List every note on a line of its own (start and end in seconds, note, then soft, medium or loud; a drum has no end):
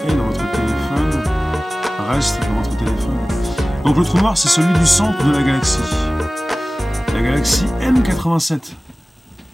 0.00 0.35 C#4 medium
0.00 0.93 C#5 medium
0.09 0.44 F#1 loud
0.09 0.50 F#3 medium
0.09 2.40 F#3 medium
0.09 0.50 A#3 medium
0.09 0.50 C#4 medium
0.09 0.50 F4 loud
0.09 0.96 F5 medium
0.09 3.55 A#5 medium
0.09 kick loud
0.09 cross-stick loud
0.09 shaker medium
0.38 0.99 F4 loud
0.38 shaker medium
0.53 0.87 C#2 medium
0.53 0.75 F#3 medium
0.53 0.75 A#3 medium
0.53 0.75 C#4 medium
0.53 0.75 F4 medium
0.53 cross-stick medium
0.53 shaker medium
0.68 shaker medium
0.96 1.19 D#2 loud
0.96 1.18 F#3 medium
0.96 1.19 A#3 medium
0.96 1.19 D#4 medium
0.96 1.28 D#4 loud
0.96 1.19 F#4 medium
0.96 2.41 A#4 medium
0.96 2.41 D#5 medium
0.96 kick medium
0.96 shaker medium
1.12 shaker medium
1.25 1.60 D#2 loud
1.25 1.70 F#4 loud
1.25 kick medium
1.25 shaker medium
1.54 cross-stick loud
1.54 shaker medium
1.71 2.16 F#4 loud
1.71 shaker medium
1.84 cross-stick medium
1.84 clap medium
1.84 shaker medium
2.13 2.36 G#1 loud
2.13 2.72 F4 loud
2.13 shaker medium
2.28 shaker medium
2.42 3.26 A#1 loud
2.42 2.83 G#3 medium
2.42 2.83 A#3 medium
2.42 2.83 C#4 medium
2.42 2.83 F4 loud
2.42 4.73 G#4 medium
2.42 3.58 C#5 medium
2.42 3.57 F5 medium
2.42 kick loud
2.42 cross-stick loud
2.42 shaker medium
2.71 shaker medium
2.86 3.08 G#3 medium
2.86 3.08 A#3 medium
2.86 3.08 C#4 medium
2.86 3.08 F4 medium
2.86 kick loud
2.86 cross-stick medium
2.86 shaker medium
3.00 shaker medium
3.29 3.52 A#1 loud
3.29 3.52 G#3 medium
3.29 3.52 A#3 medium
3.29 3.52 C#4 medium
3.29 3.52 F4 medium
3.29 kick medium
3.29 open hi-hat medium
3.29 shaker medium
3.44 shaker medium
3.58 3.81 C#2 loud
3.58 4.66 F#3 loud
3.58 4.66 G#3 medium
3.58 4.66 C#4 medium
3.58 4.66 F#4 loud
3.58 5.61 C#5 medium
3.58 4.74 F#5 medium
3.58 4.74 C#6 medium
3.58 kick medium
3.58 cross-stick loud
3.58 shaker medium
3.87 4.22 G#1 loud
3.87 cross-stick loud
3.87 shaker medium
4.04 shaker medium
4.17 kick loud
4.17 cross-stick medium
4.17 clap medium
4.17 shaker medium
4.46 5.06 F4 loud
4.46 shaker medium
4.61 shaker medium
4.75 5.10 F#1 loud
4.75 5.16 F#3 loud
4.75 5.62 F#3 medium
4.75 5.16 A#3 medium
4.75 5.16 C#4 medium
4.75 5.16 F4 loud
4.75 5.62 F5 medium
4.75 8.21 A#5 medium
4.75 kick loud
4.75 cross-stick loud
4.75 shaker medium
5.04 5.65 F#4 loud
5.04 shaker medium
5.19 5.53 C#2 medium
5.19 5.41 F#3 medium
5.19 5.41 A#3 medium
5.19 5.41 C#4 medium
5.19 5.41 F4 medium
5.19 cross-stick loud
5.19 shaker medium
5.34 shaker medium
5.62 5.85 D#2 loud
5.62 5.85 F#3 medium
5.62 5.85 A#3 medium
5.62 5.85 D#4 medium
5.62 6.21 D#4 loud
5.62 7.07 F#4 medium
5.62 5.85 F#4 medium
5.62 7.07 A#4 medium
5.62 7.07 D#5 medium
5.62 kick medium
5.62 shaker medium
5.78 shaker medium
5.91 6.26 D#2 loud
5.91 kick medium
5.91 shaker medium
6.20 6.82 D#4 loud
6.20 cross-stick medium
6.20 shaker medium
6.37 shaker medium
6.50 cross-stick medium
6.50 clap medium
6.50 shaker medium
6.79 7.02 G#1 loud
6.79 7.96 A#3 medium
6.79 shaker medium
6.94 shaker medium
7.08 7.92 A#1 loud
7.08 7.49 G#3 medium
7.08 7.49 A#3 medium
7.08 7.49 C#4 medium
7.08 7.49 F4 loud
7.08 8.21 G#4 medium
7.08 8.21 C#5 medium
7.08 8.21 F5 medium
7.08 kick loud
7.08 cross-stick loud
7.08 shaker medium
7.37 shaker medium
7.52 7.74 G#3 medium
7.52 7.74 A#3 medium
7.52 7.74 C#4 medium
7.52 7.74 F4 medium
7.52 kick medium
7.52 cross-stick medium
7.52 shaker medium
7.67 shaker medium
7.95 8.18 A#1 loud
7.95 8.18 G#3 medium
7.95 8.18 A#3 medium
7.95 8.18 C#4 medium
7.95 8.18 F4 medium
7.95 kick medium
7.95 shaker medium
8.11 shaker medium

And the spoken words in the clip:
est dans votre téléphone, reste dans votre téléphone. Donc le trou noir, c'est celui du centre de la galaxie. La galaxie M87.